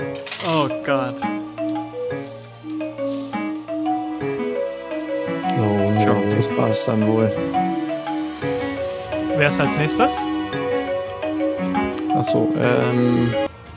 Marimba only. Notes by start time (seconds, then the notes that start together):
0.00 G#4
0.70 D#5
0.88 C#5
1.22 G#5
1.58 E5
1.75 G#5
2.10 G#4
2.81 D#5
2.98 C#5
3.33 G#5
3.68 E5
3.86 F#5
4.21 G#4
4.55 C#5
4.91 D#5
5.09 C#5
5.44 F#5
5.79 E5
5.96 F#5
6.31 G#4
6.67 C#5
7.01 D#5
7.19 C#5
7.54 F#5
7.89 E5
8.07 G#5
8.42 G#4
8.77 C#5
9.12 D#5
9.30 C#5
9.65 G#5
10.00 F#5
10.17 G#5
10.53 G#4
10.87 C#5
11.22 D#5
11.40 C#5
11.75 G#5
12.10 F#5
12.27 E5
12.63 G#4
12.98 B4
13.33 C#5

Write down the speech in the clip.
Oh Gott. Oh Tja, nee. das war's dann wohl. Wer ist als nächstes? Achso, ähm.